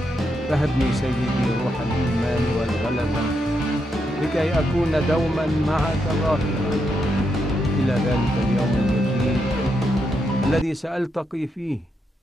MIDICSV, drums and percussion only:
0, 0, Header, 1, 2, 480
1, 0, Start_track
1, 0, Tempo, 310398
1, 1253, Time_signature, 4, 2, 24, 8
1, 16417, End_track
2, 0, Start_track
2, 0, Title_t, "Drums"
2, 36, Note_on_c, 9, 49, 65
2, 191, Note_off_c, 9, 49, 0
2, 280, Note_on_c, 9, 49, 79
2, 287, Note_on_c, 9, 38, 108
2, 434, Note_off_c, 9, 49, 0
2, 442, Note_off_c, 9, 38, 0
2, 532, Note_on_c, 9, 49, 60
2, 686, Note_off_c, 9, 49, 0
2, 765, Note_on_c, 9, 49, 79
2, 919, Note_off_c, 9, 49, 0
2, 1008, Note_on_c, 9, 38, 64
2, 1163, Note_off_c, 9, 38, 0
2, 1244, Note_on_c, 9, 49, 89
2, 1244, Note_on_c, 9, 55, 79
2, 1252, Note_on_c, 9, 36, 117
2, 1399, Note_off_c, 9, 49, 0
2, 1399, Note_off_c, 9, 55, 0
2, 1407, Note_off_c, 9, 36, 0
2, 1501, Note_on_c, 9, 49, 67
2, 1655, Note_off_c, 9, 49, 0
2, 1742, Note_on_c, 9, 49, 84
2, 1896, Note_off_c, 9, 49, 0
2, 1982, Note_on_c, 9, 49, 59
2, 2137, Note_off_c, 9, 49, 0
2, 2212, Note_on_c, 9, 49, 84
2, 2219, Note_on_c, 9, 38, 113
2, 2366, Note_off_c, 9, 49, 0
2, 2374, Note_off_c, 9, 38, 0
2, 2464, Note_on_c, 9, 49, 58
2, 2619, Note_off_c, 9, 49, 0
2, 2701, Note_on_c, 9, 49, 77
2, 2855, Note_off_c, 9, 49, 0
2, 2948, Note_on_c, 9, 49, 56
2, 3103, Note_off_c, 9, 49, 0
2, 3198, Note_on_c, 9, 49, 84
2, 3353, Note_off_c, 9, 49, 0
2, 3437, Note_on_c, 9, 49, 64
2, 3592, Note_off_c, 9, 49, 0
2, 3671, Note_on_c, 9, 49, 85
2, 3826, Note_off_c, 9, 49, 0
2, 3912, Note_on_c, 9, 49, 61
2, 4067, Note_off_c, 9, 49, 0
2, 4151, Note_on_c, 9, 49, 84
2, 4159, Note_on_c, 9, 38, 113
2, 4305, Note_off_c, 9, 49, 0
2, 4313, Note_off_c, 9, 38, 0
2, 4396, Note_on_c, 9, 49, 64
2, 4551, Note_off_c, 9, 49, 0
2, 4632, Note_on_c, 9, 49, 85
2, 4787, Note_off_c, 9, 49, 0
2, 4876, Note_on_c, 9, 49, 95
2, 5031, Note_off_c, 9, 49, 0
2, 5106, Note_on_c, 9, 49, 85
2, 5260, Note_off_c, 9, 49, 0
2, 5349, Note_on_c, 9, 49, 69
2, 5504, Note_off_c, 9, 49, 0
2, 5592, Note_on_c, 9, 49, 88
2, 5746, Note_off_c, 9, 49, 0
2, 5830, Note_on_c, 9, 49, 63
2, 5984, Note_off_c, 9, 49, 0
2, 6065, Note_on_c, 9, 49, 83
2, 6073, Note_on_c, 9, 38, 113
2, 6220, Note_off_c, 9, 49, 0
2, 6228, Note_off_c, 9, 38, 0
2, 6305, Note_on_c, 9, 49, 60
2, 6460, Note_off_c, 9, 49, 0
2, 6547, Note_on_c, 9, 49, 79
2, 6702, Note_off_c, 9, 49, 0
2, 6794, Note_on_c, 9, 49, 57
2, 6949, Note_off_c, 9, 49, 0
2, 7029, Note_on_c, 9, 36, 120
2, 7031, Note_on_c, 9, 49, 76
2, 7183, Note_off_c, 9, 36, 0
2, 7186, Note_off_c, 9, 49, 0
2, 7276, Note_on_c, 9, 49, 60
2, 7431, Note_off_c, 9, 49, 0
2, 7509, Note_on_c, 9, 49, 81
2, 7663, Note_off_c, 9, 49, 0
2, 7748, Note_on_c, 9, 49, 60
2, 7903, Note_off_c, 9, 49, 0
2, 7995, Note_on_c, 9, 38, 67
2, 8149, Note_off_c, 9, 38, 0
2, 8229, Note_on_c, 9, 38, 63
2, 8384, Note_off_c, 9, 38, 0
2, 8470, Note_on_c, 9, 38, 90
2, 8624, Note_off_c, 9, 38, 0
2, 8716, Note_on_c, 9, 38, 86
2, 8871, Note_off_c, 9, 38, 0
2, 8945, Note_on_c, 9, 49, 90
2, 8945, Note_on_c, 9, 57, 114
2, 8951, Note_on_c, 9, 36, 115
2, 9100, Note_off_c, 9, 49, 0
2, 9100, Note_off_c, 9, 57, 0
2, 9106, Note_off_c, 9, 36, 0
2, 9192, Note_on_c, 9, 36, 89
2, 9192, Note_on_c, 9, 49, 68
2, 9346, Note_off_c, 9, 49, 0
2, 9347, Note_off_c, 9, 36, 0
2, 9431, Note_on_c, 9, 49, 85
2, 9438, Note_on_c, 9, 38, 112
2, 9585, Note_off_c, 9, 49, 0
2, 9593, Note_off_c, 9, 38, 0
2, 9674, Note_on_c, 9, 36, 86
2, 9678, Note_on_c, 9, 49, 63
2, 9829, Note_off_c, 9, 36, 0
2, 9832, Note_off_c, 9, 49, 0
2, 9912, Note_on_c, 9, 49, 82
2, 9914, Note_on_c, 9, 36, 100
2, 10067, Note_off_c, 9, 49, 0
2, 10069, Note_off_c, 9, 36, 0
2, 10152, Note_on_c, 9, 49, 62
2, 10306, Note_off_c, 9, 49, 0
2, 10387, Note_on_c, 9, 49, 79
2, 10395, Note_on_c, 9, 38, 108
2, 10542, Note_off_c, 9, 49, 0
2, 10550, Note_off_c, 9, 38, 0
2, 10630, Note_on_c, 9, 49, 60
2, 10632, Note_on_c, 9, 36, 83
2, 10784, Note_off_c, 9, 49, 0
2, 10786, Note_off_c, 9, 36, 0
2, 10867, Note_on_c, 9, 49, 83
2, 10871, Note_on_c, 9, 36, 94
2, 11022, Note_off_c, 9, 49, 0
2, 11026, Note_off_c, 9, 36, 0
2, 11112, Note_on_c, 9, 36, 85
2, 11118, Note_on_c, 9, 49, 61
2, 11267, Note_off_c, 9, 36, 0
2, 11273, Note_off_c, 9, 49, 0
2, 11352, Note_on_c, 9, 49, 82
2, 11359, Note_on_c, 9, 38, 114
2, 11506, Note_off_c, 9, 49, 0
2, 11514, Note_off_c, 9, 38, 0
2, 11591, Note_on_c, 9, 36, 87
2, 11591, Note_on_c, 9, 49, 62
2, 11746, Note_off_c, 9, 36, 0
2, 11746, Note_off_c, 9, 49, 0
2, 11829, Note_on_c, 9, 49, 82
2, 11830, Note_on_c, 9, 36, 97
2, 11984, Note_off_c, 9, 36, 0
2, 11984, Note_off_c, 9, 49, 0
2, 12072, Note_on_c, 9, 49, 60
2, 12227, Note_off_c, 9, 49, 0
2, 12310, Note_on_c, 9, 49, 89
2, 12318, Note_on_c, 9, 38, 109
2, 12465, Note_off_c, 9, 49, 0
2, 12473, Note_off_c, 9, 38, 0
2, 12547, Note_on_c, 9, 49, 61
2, 12549, Note_on_c, 9, 36, 83
2, 12701, Note_off_c, 9, 49, 0
2, 12704, Note_off_c, 9, 36, 0
2, 12790, Note_on_c, 9, 36, 95
2, 12794, Note_on_c, 9, 49, 91
2, 12944, Note_off_c, 9, 36, 0
2, 12948, Note_off_c, 9, 49, 0
2, 13028, Note_on_c, 9, 36, 88
2, 13037, Note_on_c, 9, 49, 69
2, 13183, Note_off_c, 9, 36, 0
2, 13192, Note_off_c, 9, 49, 0
2, 13272, Note_on_c, 9, 49, 88
2, 13280, Note_on_c, 9, 38, 116
2, 13427, Note_off_c, 9, 49, 0
2, 13435, Note_off_c, 9, 38, 0
2, 13504, Note_on_c, 9, 49, 68
2, 13506, Note_on_c, 9, 36, 88
2, 13659, Note_off_c, 9, 49, 0
2, 13661, Note_off_c, 9, 36, 0
2, 13743, Note_on_c, 9, 49, 83
2, 13746, Note_on_c, 9, 36, 96
2, 13898, Note_off_c, 9, 49, 0
2, 13901, Note_off_c, 9, 36, 0
2, 13981, Note_on_c, 9, 49, 65
2, 14136, Note_off_c, 9, 49, 0
2, 14222, Note_on_c, 9, 49, 83
2, 14230, Note_on_c, 9, 38, 113
2, 14376, Note_off_c, 9, 49, 0
2, 14384, Note_off_c, 9, 38, 0
2, 14462, Note_on_c, 9, 36, 87
2, 14462, Note_on_c, 9, 49, 61
2, 14616, Note_off_c, 9, 49, 0
2, 14617, Note_off_c, 9, 36, 0
2, 14703, Note_on_c, 9, 36, 103
2, 14706, Note_on_c, 9, 49, 85
2, 14857, Note_off_c, 9, 36, 0
2, 14860, Note_off_c, 9, 49, 0
2, 14939, Note_on_c, 9, 49, 61
2, 14941, Note_on_c, 9, 36, 89
2, 15094, Note_off_c, 9, 49, 0
2, 15096, Note_off_c, 9, 36, 0
2, 15178, Note_on_c, 9, 49, 87
2, 15186, Note_on_c, 9, 38, 118
2, 15333, Note_off_c, 9, 49, 0
2, 15340, Note_off_c, 9, 38, 0
2, 15417, Note_on_c, 9, 36, 92
2, 15422, Note_on_c, 9, 49, 63
2, 15571, Note_off_c, 9, 36, 0
2, 15576, Note_off_c, 9, 49, 0
2, 15652, Note_on_c, 9, 36, 104
2, 15654, Note_on_c, 9, 49, 78
2, 15806, Note_off_c, 9, 36, 0
2, 15809, Note_off_c, 9, 49, 0
2, 15884, Note_on_c, 9, 49, 59
2, 16039, Note_off_c, 9, 49, 0
2, 16127, Note_on_c, 9, 49, 85
2, 16135, Note_on_c, 9, 38, 109
2, 16282, Note_off_c, 9, 49, 0
2, 16289, Note_off_c, 9, 38, 0
2, 16366, Note_on_c, 9, 36, 88
2, 16368, Note_on_c, 9, 49, 65
2, 16417, Note_off_c, 9, 36, 0
2, 16417, Note_off_c, 9, 49, 0
2, 16417, End_track
0, 0, End_of_file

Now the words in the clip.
فهبني سيدي روح الإيمان والغلبه لكي أكون دوما معك ظافرا. إلى ذلك اليوم المجيد الذي سألتقي فيه